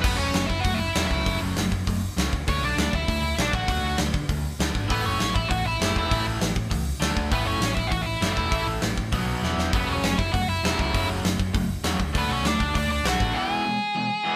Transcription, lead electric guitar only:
0.02 0.18 B3 medium
0.02 0.17 B4 loud
0.17 0.47 C#4 medium
0.17 0.50 C#5 medium
0.46 0.63 E4 medium
0.46 0.60 E5 loud
0.60 0.78 F#4 medium
0.60 0.74 F#5 loud
0.74 1.06 E5 loud
0.79 1.07 E4 medium
1.07 1.38 E4 medium
1.07 1.37 E5 medium
2.49 2.62 C#4 medium
2.49 2.63 C#5 loud
2.65 2.92 D4 medium
2.65 2.94 D5 medium
2.95 3.36 E4 medium
2.95 3.40 E5 loud
3.40 3.53 D4 medium
3.40 3.53 D5 medium
3.54 3.96 F#4 medium
3.54 3.96 F#5 medium
4.90 5.04 B3 medium
4.90 5.06 B4 loud
5.06 5.33 C#4 medium
5.06 5.34 C#5 medium
5.34 5.48 E4 medium
5.34 5.50 E5 medium
5.48 5.63 F#4 medium
5.48 5.64 F#5 loud
5.66 5.94 E4 medium
5.66 5.94 E5 medium
5.98 6.25 E4 medium
5.98 6.24 E5 medium
7.33 7.46 B3 medium
7.33 7.46 B4 loud
7.46 7.75 C#4 medium
7.46 7.77 C#5 medium
7.74 7.91 E5 medium
7.79 7.87 E4 medium
7.87 8.05 F#4 medium
7.87 8.05 F#5 loud
8.02 8.32 E5 loud
8.06 8.34 E4 medium
8.33 8.63 E5 medium
8.38 8.65 E4 medium
9.75 9.88 B3 medium
9.75 9.92 B4 medium
9.89 10.17 C#4 medium
9.89 10.20 C#5 medium
10.18 10.32 E4 medium
10.18 10.32 E5 loud
10.32 10.47 F#4 medium
10.32 10.48 F#5 loud
10.48 10.77 E4 medium
10.48 10.79 E5 medium
10.80 11.08 E4 medium
10.80 11.08 E5 medium
12.18 12.30 B3 medium
12.18 12.32 B4 medium
12.30 12.44 C#4 medium
12.30 12.48 C#5 medium
12.47 12.74 D4 medium
12.47 12.77 D5 medium
12.76 12.88 D4 medium
12.76 12.90 D5 medium
12.90 13.04 D4 medium
12.90 13.05 D5 medium
13.07 13.34 F#4 medium
13.07 13.38 F#5 medium
13.35 14.36 G#4 medium
13.35 14.36 G#5 loud

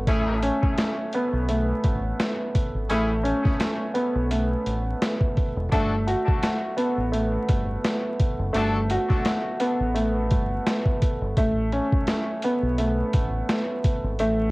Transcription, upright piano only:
0.08 1.47 A3 medium
0.43 1.84 C#4 medium
1.14 2.55 B3 medium
1.49 2.89 A3 medium
2.90 4.29 A3 medium
3.23 4.65 C#4 medium
3.94 5.36 B3 medium
4.31 5.72 A3 medium
5.73 7.11 A3 medium
6.07 7.48 F#4 medium
6.77 8.19 B3 medium
7.12 8.51 A3 medium
8.53 9.93 A3 medium
8.91 10.31 F#4 medium
9.60 11.01 B3 medium
9.94 11.36 A3 medium
11.38 12.76 A3 medium
11.72 13.13 C#4 medium
12.44 13.85 B3 medium
12.78 14.18 A3 medium
14.20 14.51 A3 medium

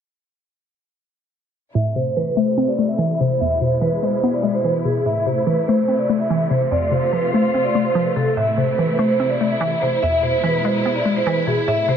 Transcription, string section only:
1.75 3.39 C3 medium
1.75 3.39 A3 medium
1.75 6.68 E4 medium
3.41 5.04 B2 medium
3.41 5.04 G#3 medium
5.06 8.34 C3 medium
5.06 6.70 A3 medium
6.71 9.99 A3 medium
6.71 8.35 F4 medium
8.37 10.01 C3 medium
8.37 11.97 E4 medium
10.03 11.66 B2 medium
10.03 11.66 G#3 medium
11.68 11.97 C3 medium
11.68 11.97 A3 medium

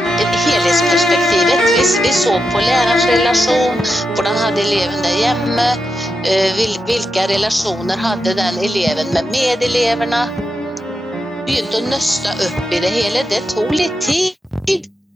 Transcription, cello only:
0.04 1.60 F4 loud
1.59 1.80 A#4 loud
1.79 1.95 F#4 loud
1.94 2.17 G#4 loud
2.15 2.33 F#4 loud
2.31 3.50 F4 loud
3.49 3.91 D#4 medium
3.90 4.75 D4 medium
4.77 5.57 D4 loud
5.56 5.64 F4 medium
5.62 6.48 D#4 medium
7.31 8.88 A#3 medium
8.87 9.27 C#4 medium
9.26 9.63 D#4 medium
9.63 10.72 D4 medium
10.76 11.13 C4 medium
11.12 11.48 D4 medium
11.50 11.87 D4 medium
11.85 11.92 D#4 medium
11.90 11.98 F4 medium
11.97 13.34 D#4 medium
13.33 14.05 F#4 medium
14.06 14.12 G#4 medium

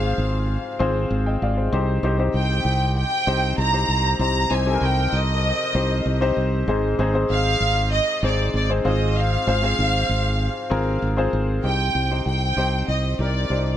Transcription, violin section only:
0.00 0.76 F5 loud
2.35 2.93 G5 medium
2.98 3.55 G5 loud
3.61 4.21 A#5 loud
4.22 4.50 A#5 loud
4.53 4.83 G#5 medium
4.85 5.14 G5 medium
5.15 6.38 D#5 loud
7.31 7.88 F5 loud
7.93 8.21 D#5 loud
8.25 8.55 D5 medium
8.57 8.70 D5 medium
8.87 9.15 D#5 medium
9.18 11.03 F5 loud
11.64 12.22 G5 medium
12.26 12.84 G5 medium
12.89 13.18 D#5 medium
13.20 13.77 D5 medium

